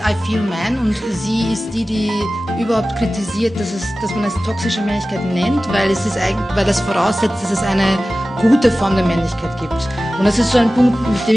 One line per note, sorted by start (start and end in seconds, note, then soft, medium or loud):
0.06 0.39 F2 loud
0.06 0.58 F2 loud
0.06 0.21 A4 medium
0.21 0.33 C5 medium
0.33 0.47 F3 medium
0.33 0.48 A3 medium
0.33 0.48 C4 loud
0.33 0.47 F4 loud
0.33 0.48 D5 loud
0.48 0.60 C4 medium
0.48 0.59 F4 medium
0.48 0.60 B4 loud
0.60 0.92 C2 medium
0.60 0.86 A2 medium
0.60 0.99 C5 loud
0.87 1.12 A#2 medium
1.02 1.13 A#4 medium
1.13 1.46 C2 loud
1.13 1.65 C3 loud
1.13 1.53 A4 medium
1.40 1.54 E3 medium
1.40 1.55 G3 loud
1.40 1.55 C4 loud
1.40 1.54 E4 loud
1.55 1.68 C4 medium
1.55 1.67 E4 medium
1.67 2.00 G1 medium
1.67 2.19 G2 medium
1.93 2.19 E3 medium
1.93 2.20 G3 medium
1.93 2.20 C4 loud
1.93 2.20 E4 medium
2.09 2.20 B5 loud
2.20 2.53 F2 loud
2.20 2.72 F2 loud
2.20 2.46 C6 loud
2.47 2.62 F3 loud
2.47 2.62 A3 loud
2.47 2.62 C4 loud
2.47 2.61 F4 loud
2.47 2.62 G5 loud
2.62 2.75 C4 medium
2.62 2.74 F4 medium
2.62 2.74 E5 loud
2.74 3.07 C2 medium
2.74 3.26 C3 medium
2.74 2.83 F5 medium
2.83 2.92 G5 loud
2.92 3.01 F5 loud
3.01 3.15 F3 loud
3.01 3.16 A3 medium
3.01 3.16 C4 medium
3.01 3.15 F4 medium
3.01 3.16 E5 medium
3.16 3.29 C4 medium
3.16 3.28 F4 medium
3.16 3.28 D5 medium
3.28 3.60 F2 loud
3.28 3.80 F2 loud
3.28 3.37 C5 medium
3.55 3.69 F3 loud
3.55 3.69 A3 loud
3.55 3.70 C4 loud
3.55 3.68 F4 loud
3.70 3.82 C4 medium
3.70 3.81 F4 medium
3.82 4.14 C2 medium
3.82 4.33 C3 medium
3.82 3.96 A5 loud
3.96 4.08 A#5 loud
4.08 4.34 F3 medium
4.08 4.35 A3 medium
4.08 4.35 C4 medium
4.08 4.35 F4 loud
4.08 4.23 C6 loud
4.23 4.35 C#6 loud
4.35 4.68 F2 loud
4.35 4.87 F2 loud
4.35 4.50 C6 loud
4.50 4.62 A#5 loud
4.62 4.87 F3 loud
4.62 4.88 A3 loud
4.62 4.88 C4 loud
4.62 4.88 F4 medium
4.62 4.76 A5 loud
4.77 4.88 G5 loud
4.89 5.21 C2 medium
4.89 5.40 C3 loud
4.89 5.03 A5 loud
5.03 5.15 G5 loud
5.15 5.30 F3 medium
5.15 5.30 A3 medium
5.15 5.30 C4 medium
5.15 5.29 F4 medium
5.15 5.30 F5 medium
5.30 5.43 C4 medium
5.30 5.42 F4 medium
5.30 5.42 E5 medium
5.42 5.59 F2 medium
5.42 5.94 F2 loud
5.42 5.69 F4 medium
5.42 5.57 F5 medium
5.57 5.83 C4 medium
5.57 5.69 E5 medium
5.68 5.92 F1 medium
5.68 5.83 F3 loud
5.68 5.83 A3 loud
5.68 5.84 C4 loud
5.68 5.96 F4 medium
5.68 5.82 F4 loud
5.68 5.84 D5 medium
5.84 6.10 C4 medium
5.84 5.96 C4 soft
5.84 5.95 F4 medium
5.84 5.96 C#5 loud
5.96 6.19 G1 medium
5.96 6.22 G2 medium
5.96 6.23 F4 medium
5.96 6.11 C5 medium
6.11 6.47 C4 medium
6.11 6.22 F4 medium
6.22 6.45 A1 medium
6.22 6.48 A2 medium
6.22 6.37 F4 medium
6.22 6.37 A4 medium
6.37 6.76 F4 medium
6.37 6.49 C5 medium
6.49 6.82 A#1 loud
6.49 7.01 A#2 loud
6.49 6.88 D4 medium
6.49 6.64 D5 medium
6.64 7.01 A#3 medium
6.64 6.76 E5 loud
6.76 7.02 D3 loud
6.76 7.02 A#3 loud
6.76 7.02 D4 loud
6.76 7.03 F4 medium
6.76 7.03 F4 loud
6.76 6.91 F5 loud
6.91 7.28 A#4 medium
6.91 7.03 F#5 loud
7.03 7.35 F2 medium
7.03 7.29 A2 medium
7.03 7.44 F4 medium
7.03 7.17 F5 loud
7.17 7.54 D4 medium
7.17 7.25 A#5 loud
7.30 7.56 G2 loud
7.30 7.56 A#3 medium
7.45 7.83 F4 medium
7.56 7.89 F1 loud
7.56 8.08 F2 loud
7.56 8.25 C4 medium
7.56 7.71 F5 medium
7.71 7.83 A5 loud
7.83 8.09 F3 medium
7.83 8.09 A3 loud
7.83 8.10 C4 loud
7.83 7.97 F4 medium
7.83 8.10 F4 loud
7.83 7.98 D6 loud
7.98 8.09 F4 medium
7.98 8.09 B5 loud
8.10 8.43 C2 loud
8.10 8.61 C3 loud
8.10 8.36 F4 medium
8.10 8.24 C6 loud
8.25 8.78 C4 medium
8.25 8.36 A#5 loud
8.37 8.51 F3 medium
8.37 8.52 A3 medium
8.37 8.52 C4 medium
8.37 8.51 F4 medium
8.37 8.50 F4 loud
8.37 8.51 A5 loud
8.51 8.64 C4 medium
8.51 8.63 F4 medium
8.51 8.63 G5 loud
8.63 8.80 F1 loud
8.63 9.15 F2 loud
8.63 8.89 F4 medium
8.63 8.78 A5 loud
8.79 9.31 C4 medium
8.79 8.90 G5 loud
8.90 9.13 G1 medium
8.90 9.05 F3 medium
8.90 9.05 A3 medium
8.90 9.05 C4 loud
8.90 9.04 F4 medium
8.90 9.03 F4 loud
8.90 9.05 F5 loud
9.05 9.17 C4 medium
9.05 9.16 F4 medium
9.05 9.17 E5 loud
9.17 9.40 A1 medium
9.17 9.43 A2 medium
9.17 9.43 F4 medium
9.17 9.26 F5 medium
9.32 9.59 C4 medium
9.44 9.67 A#1 medium
9.44 9.70 A#2 medium
9.44 9.71 F4 medium
9.59 10.16 C4 medium
9.71 10.03 C2 loud
9.71 10.22 C3 loud
9.71 10.16 E4 medium
9.86 9.97 G#5 loud
9.97 10.23 E3 medium
9.97 10.23 G3 loud
9.97 10.24 C4 loud
9.97 10.24 E4 loud
9.97 10.25 G4 medium
9.97 10.12 A5 loud
10.13 10.49 A#4 medium
10.13 10.24 A#5 medium
10.24 10.57 G1 loud
10.24 10.76 G2 loud
10.24 10.66 G4 medium
10.24 10.39 C6 loud
10.39 11.05 E4 medium
10.39 10.51 A#5 loud
10.51 10.77 E3 medium
10.51 10.77 G3 medium
10.51 10.93 C4 medium
10.51 10.77 C4 medium
10.51 10.77 E4 loud
10.51 10.66 A5 medium
10.66 10.77 G4 medium
10.66 10.77 F#5 medium
10.77 11.10 C2 loud
10.77 11.29 C3 loud
10.77 11.17 G4 medium
10.77 11.17 G5 loud
10.93 11.32 C4 medium
11.04 11.30 E3 medium
11.04 11.30 G3 loud
11.04 11.31 C4 loud
11.04 11.30 E4 medium
11.04 11.31 E4 loud
11.19 11.32 G4 medium
11.19 11.31 F5 loud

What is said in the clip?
I Feel Man und sie ist die, die überhaupt kritisiert, dass, es, dass man es toxische Männlichkeit nennt, weil, es ist, weil das voraussetzt, dass es eine gute Form der Männlichkeit gibt. Und das ist so ein Punkt, mit dem